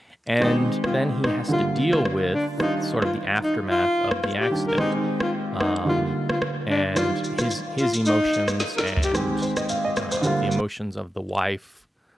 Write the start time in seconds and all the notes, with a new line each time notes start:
0.39 D#3 G#3 C4 D#4, cross-stick
0.44 G4
0.84 F4, cross-stick
1.24 D#4, cross-stick
1.48 D3 G3 A#3
1.52 F4
1.93 F4, cross-stick
2.05 cross-stick
2.34 D4
2.57 D#3 G3 D4 D#4, cross-stick
2.63 F4
3.02 F4, cross-stick
3.43 D#4
3.70 F4
4.11 cross-stick
4.24 cross-stick
4.40 G4
4.50 D#3 G3 D4 G4
4.67 A#4
4.76 D#3 G#3 C4 D#4, cross-stick
4.81 G4
5.20 F4, cross-stick
5.60 D#4, cross-stick
5.85 D3 G3 A#3 F4
5.90 D#4
5.96 F4
6.29 F4, cross-stick
6.42 cross-stick
6.70 D4
6.94 D#3 G3 F4 D5, cross-stick, shaker
6.99 F4
7.24 shaker
7.38 F4, cross-stick, shaker
7.51 shaker
7.78 F4, shaker
7.94 shaker
8.05 D#4, shaker
8.33 shaker
8.48 cross-stick, shaker
8.60 snare, shaker
8.76 A#4, snare
8.87 shaker
8.96 floor tom
9.03 G4, shaker
9.12 D#3 G#3 C4, cross-stick, shaker
9.17 G4
9.42 C5, shaker
9.57 D#5, cross-stick, shaker
9.69 F5, shaker
9.85 D#5
9.96 cross-stick, shaker
10.12 C5, shaker
10.22 D3 G3 A#3, shaker
10.27 F4
10.51 shaker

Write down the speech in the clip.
and then he has to deal with sort of the aftermath of the accident, um, and his his emotions and um, the emotions of the wife